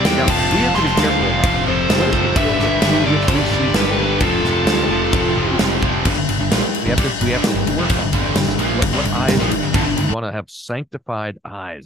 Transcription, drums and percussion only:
0.05 snare loud
0.05 crash medium
0.28 kick loud
0.28 crash loud
0.51 crash medium
0.74 snare soft
0.86 snare soft
0.97 snare loud
0.97 crash medium
1.44 kick loud
1.44 crash medium
1.90 snare loud
1.90 crash medium
2.13 kick medium
2.36 kick loud
2.36 crash medium
2.60 snare soft
2.82 snare loud
2.82 crash medium
3.28 kick loud
3.28 crash medium
3.74 snare loud
3.74 crash medium
4.20 kick loud
4.20 crash medium
4.44 snare soft
4.67 snare loud
4.67 crash medium
5.13 kick loud
5.13 crash medium
5.59 snare loud
5.59 crash medium
5.83 kick medium
6.05 kick loud
6.05 crash medium
6.29 crash medium
6.52 snare loud
6.52 crash medium
6.75 crash medium
6.98 kick loud
6.98 crash medium
7.21 crash medium
7.44 snare loud
7.44 crash medium
7.67 crash medium
7.90 kick loud
7.90 crash medium
8.13 kick medium
8.13 crash medium
8.36 snare loud
8.36 crash medium
8.59 crash medium
8.82 kick loud
8.82 crash medium
9.05 crash medium
9.28 snare loud
9.28 crash medium
9.51 crash medium
9.74 kick loud
9.74 crash medium
9.97 crash medium

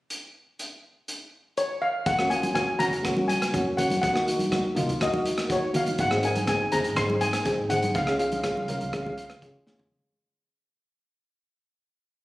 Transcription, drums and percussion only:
0.10 closed hi-hat soft
0.59 closed hi-hat medium
1.08 closed hi-hat medium
1.57 closed hi-hat soft
2.06 kick loud
2.06 closed hi-hat soft
2.19 cross-stick medium
2.31 closed hi-hat medium
2.43 closed hi-hat medium
2.43 high conga medium
2.55 kick medium
2.55 cross-stick medium
2.55 closed hi-hat medium
2.80 closed hi-hat medium
2.80 low conga medium
2.93 closed hi-hat medium
3.05 kick loud
3.05 cross-stick medium
3.05 closed hi-hat medium
3.17 high conga medium
3.29 closed hi-hat medium
3.42 cross-stick medium
3.42 closed hi-hat medium
3.54 kick medium
3.54 closed hi-hat medium
3.78 closed hi-hat medium
3.78 low conga medium
3.90 closed hi-hat medium
3.90 high conga medium
4.03 kick loud
4.03 closed hi-hat medium
4.16 cross-stick medium
4.28 closed hi-hat medium
4.39 closed hi-hat medium
4.39 high conga medium
4.52 kick medium
4.52 cross-stick medium
4.52 closed hi-hat medium
4.76 closed hi-hat medium
4.76 low conga medium
4.89 closed hi-hat medium
5.01 kick medium
5.01 cross-stick medium
5.01 closed hi-hat medium
5.14 high conga medium
5.25 closed hi-hat medium
5.38 cross-stick medium
5.38 closed hi-hat soft
5.50 kick medium
5.50 closed hi-hat medium
5.74 closed hi-hat medium
5.74 low conga medium
5.86 closed hi-hat medium
5.86 high conga medium
5.98 kick medium
5.98 closed hi-hat medium
6.11 cross-stick medium
6.23 closed hi-hat medium
6.36 closed hi-hat medium
6.36 high conga medium
6.47 kick medium
6.47 cross-stick medium
6.47 closed hi-hat medium
6.72 closed hi-hat medium
6.72 low conga medium
6.84 closed hi-hat medium
6.96 kick loud
6.96 cross-stick medium
6.96 closed hi-hat medium
7.10 high conga medium
7.21 closed hi-hat medium
7.33 cross-stick medium
7.33 closed hi-hat medium
7.45 kick medium
7.45 closed hi-hat medium
7.70 closed hi-hat medium
7.70 low conga medium
7.83 closed hi-hat medium
7.83 high conga medium
7.95 kick loud
7.95 closed hi-hat medium
8.07 cross-stick medium
8.19 closed hi-hat medium
8.32 closed hi-hat medium
8.32 high conga medium
8.44 kick medium
8.44 cross-stick medium
8.44 closed hi-hat medium
8.57 high conga medium
8.68 closed hi-hat medium
8.68 high conga medium
8.68 low conga medium
8.81 closed hi-hat medium
8.93 kick loud
8.93 cross-stick medium
8.93 closed hi-hat medium
9.06 high conga medium
9.06 low conga medium
9.18 closed hi-hat medium
9.30 cross-stick medium
9.30 closed hi-hat medium
9.42 kick medium
9.42 closed hi-hat medium
9.67 snare soft
9.67 low conga medium
9.79 floor tom medium
9.79 high conga medium

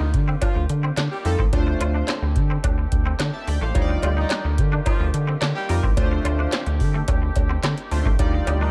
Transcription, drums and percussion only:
0.14 kick medium
0.14 closed hi-hat medium
0.42 kick loud
0.42 closed hi-hat medium
0.42 cowbell medium
0.69 closed hi-hat medium
0.97 snare loud
0.97 clap loud
0.97 closed hi-hat medium
0.97 cowbell medium
1.25 open hi-hat medium
1.39 kick loud
1.53 kick loud
1.53 closed hi-hat medium
1.53 cowbell medium
1.81 closed hi-hat medium
1.81 cowbell medium
2.08 snare loud
2.08 clap loud
2.08 closed hi-hat loud
2.08 cowbell medium
2.36 kick medium
2.36 closed hi-hat medium
2.64 kick loud
2.64 closed hi-hat loud
2.64 cowbell medium
2.92 kick medium
2.92 closed hi-hat medium
3.19 snare loud
3.19 clap loud
3.19 closed hi-hat medium
3.19 cowbell medium
3.47 open hi-hat medium
3.75 kick loud
3.75 closed hi-hat medium
3.75 cowbell medium
4.02 closed hi-hat medium
4.02 cowbell medium
4.29 snare loud
4.29 clap loud
4.29 closed hi-hat loud
4.29 cowbell medium
4.58 kick medium
4.58 closed hi-hat medium
4.86 kick loud
4.86 closed hi-hat loud
4.86 cowbell medium
5.14 closed hi-hat medium
5.42 snare loud
5.42 clap medium
5.42 closed hi-hat medium
5.42 cowbell medium
5.69 open hi-hat medium
5.83 kick loud
5.97 kick loud
5.97 closed hi-hat medium
5.97 cowbell medium
6.25 closed hi-hat medium
6.25 cowbell medium
6.52 snare loud
6.52 clap medium
6.52 closed hi-hat medium
6.52 cowbell medium
6.66 closed hi-hat medium
6.80 kick medium
6.80 open hi-hat medium
7.08 kick loud
7.08 closed hi-hat loud
7.08 cowbell medium
7.36 kick medium
7.36 closed hi-hat medium
7.36 cowbell medium
7.63 snare loud
7.63 clap medium
7.63 closed hi-hat medium
7.63 cowbell medium
7.78 closed hi-hat medium
7.91 open hi-hat medium
8.05 kick loud
8.19 kick loud
8.19 closed hi-hat medium
8.19 cowbell medium
8.47 closed hi-hat medium
8.47 cowbell medium

